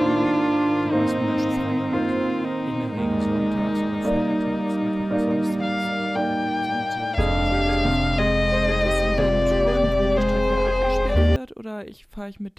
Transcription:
Already playing: G#2 D#3 A#3 D4 F4 A#4 C5
0.91 A#3 C4 D#4 C5
1.92 A#3 D#4 F4 C5
2.44 D#4
2.96 D#2 G#3 D#4 A#4 D5
4.05 G3 A#3 D#4 D5
5.11 A#3 D#4 D5
5.63 F5
6.15 A#3 D#4 D5 G5
7.18 F1 F2 G#3 C4 D4 G#4 F5 G5
7.52 G4
7.68 G#4
7.85 C3
8.18 G#3 C4 G#4 D#5
8.52 C5
8.68 D#4 G#4
8.86 G4
9.18 C3 F4 G#4 D5
9.51 G4
9.66 G4 G#4
9.83 C3
10.15 G#3 G#4 C5
10.50 C5
10.66 G#4
10.82 G5
11.14 D#2 A#3 G4 D5 G5

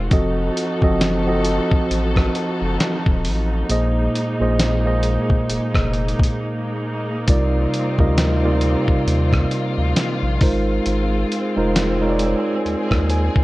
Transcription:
0.11 F1 F3 C4 D#4 F#4 A4 D#5, kick, closed hi-hat
0.57 closed hi-hat
0.82 F#1 F3 C4 F#4 A4 D#5, kick
1.01 snare, closed hi-hat
1.26 F3 C4 F#4 A4 D#5
1.45 closed hi-hat
1.72 kick
1.91 A1, closed hi-hat
2.16 kick, cross-stick
2.35 closed hi-hat
2.61 F#1
2.80 snare, closed hi-hat
3.06 D#1, kick
3.25 A1, open hi-hat
3.69 A#1 A#2 G#3 A#3 G#4 C5 D#5, closed hi-hat
4.15 closed hi-hat
4.40 A#1 A#2 A#3 G#4 C5 D#5
4.59 snare, closed hi-hat
4.85 A#2 A#3 G#4 C5 D#5
5.03 closed hi-hat
5.30 kick
5.49 F1, closed hi-hat
5.75 F1, kick, cross-stick
5.94 closed hi-hat
6.09 closed hi-hat
6.19 kick
6.24 closed hi-hat
7.27 C2 C3 G3 C4 D#4 F4 A#4 D5, kick, closed hi-hat
7.74 closed hi-hat
7.98 D2 C3 G3 D#4 F4 A#4 D#5, kick
8.18 snare, closed hi-hat
8.43 C3 G3 D#4 F4 A#4 D5
8.61 closed hi-hat
8.88 kick
9.07 D#2, closed hi-hat
9.33 kick, cross-stick
9.51 closed hi-hat
9.78 D2
9.96 snare, closed hi-hat
10.22 A#1
10.41 G#1 G#3 C4 D#4 F4 A#4 C5, kick, open hi-hat
10.86 G#1, closed hi-hat
11.32 closed hi-hat
11.56 F1 G#3 D#4 F4 A#4 C5
11.76 snare, closed hi-hat
12.01 G#3 D#4 F4 A#4 C#5
12.10 D5
12.19 G#4, closed hi-hat
12.65 D#2, closed hi-hat
12.91 D#2, kick, cross-stick
13.10 G#5, closed hi-hat
13.36 kick

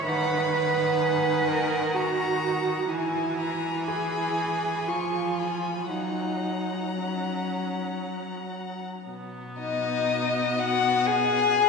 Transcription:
0.06 D#3 B4 F#5 B5
0.55 F#5
1.02 G#5
1.49 A#4
1.95 F#4 F#5 A#5
2.89 E3 E4 G#5
3.39 A#5
3.88 G#4 B5
4.89 F3 F4 C#6
5.39 B5
5.90 F#3 D#4 F#5 A#5
6.98 C#4
9.08 B2 B3
9.57 D#4 D#5
10.59 F#4 F#5
11.06 G#4 G#5

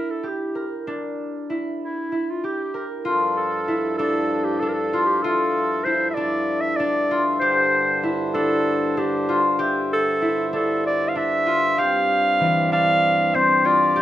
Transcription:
Already playing: D4 E4 A#4
0.11 A4
0.23 G4
0.29 G4
0.55 A#4
0.87 D4
1.50 E4
1.84 E4
2.12 E4
2.31 F4
2.44 G4
2.74 A#4
3.05 G2 F3 D4 F4 A4
3.37 A4
3.68 E4
3.98 D4 A4
4.45 G4
4.60 D4 A4
4.68 A#4
4.73 A4
4.93 F4
5.06 G4
5.23 F4 A4 E5
5.85 E4 C5
6.10 D5 E5
6.17 D4
6.61 E5
6.76 D4 D5
7.11 F4
7.39 D3 D4 G4 C5
8.03 E4
8.34 D4 A4
8.97 D4 G4
9.29 F4
9.59 G4 E5
9.93 A4
10.22 E4
10.53 D4 A4
10.87 D5
11.09 F5
11.15 D4 E5
11.47 F4
11.78 G3 C4 G4 F5
12.41 E3
12.72 D4 F5
13.34 C4 C5
13.65 F4 D5
13.96 G4

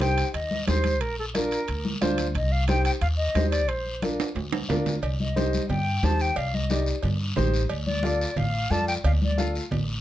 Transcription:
Already playing: C2
0.00 D#4 G4 C5 G5, high conga, high timbale, short guiro
0.18 high timbale, short guiro
0.34 D#2 D#5, high conga, high timbale, long guiro
0.51 high conga
0.67 D#2 D#4 G4 C5, high conga, high timbale, low timbale, short guiro
0.84 high conga, high timbale, short guiro
1.01 A#1 A#4, high timbale, long guiro
1.19 A4, high conga
1.34 D4 F4 A#4, high conga, high timbale, short guiro
1.51 high timbale, short guiro
1.68 D2, high conga, high timbale, long guiro
1.85 high conga
2.01 D2 D4 F4 C5, high conga, high timbale, low timbale, short guiro
2.18 high conga, high timbale, short guiro
2.35 C2 D#5, high timbale, long guiro
2.52 F5, high conga
2.68 D#4 G4 C5 G5, high conga, high timbale, short guiro
2.85 G5, high timbale, short guiro
3.01 D#2 F5, high conga, high timbale, long guiro
3.17 D#5
3.35 D#2 D#4 G4 C5, high conga, high timbale, low timbale, short guiro
3.51 D5, high timbale, short guiro
3.68 A#1 C5, high timbale, long guiro
3.86 high conga
4.02 D4 F4 A#4, high conga, high timbale, short guiro
4.20 high timbale, short guiro
4.35 D2, high conga, low timbale, long guiro
4.52 high conga, high timbale
4.69 D2 D4 F4 A#4, low conga, low timbale, short guiro
4.86 low conga, low timbale, short guiro
5.02 C2, cowbell, high conga, long guiro
5.20 D#5, high conga
5.36 D#4 G4 C5, high conga, short guiro
5.53 high conga, short guiro
5.69 G2 G5, cowbell, high conga, low conga, long guiro
6.03 D#2 D#4 G4 C5 A5, high conga, low timbale, short guiro
6.20 G5, short guiro
6.36 C2 F5, cowbell, high conga, long guiro
6.54 D#5, high conga
6.70 D#4 G4 D5, high conga, short guiro
6.86 short guiro
7.03 G2, cowbell, high conga, low conga, long guiro
7.36 A1 D#4 G4 C5, high conga, low conga, low timbale, short guiro
7.54 short guiro
7.69 D2, cowbell, high conga, long guiro
7.86 D5, high conga
8.03 F4 A4 D5, high conga, short guiro
8.21 short guiro
8.36 A1 F5, cowbell, high conga, low conga, long guiro
8.70 F2 F4 A4 D5 A5, high conga, short guiro
8.88 G5, short guiro
9.04 D2 F5, cowbell, high conga, low conga, long guiro
9.22 D5, high conga
9.38 F4 A4 F5, high conga, short guiro
9.55 short guiro
9.71 A1, cowbell, high conga, low conga, long guiro

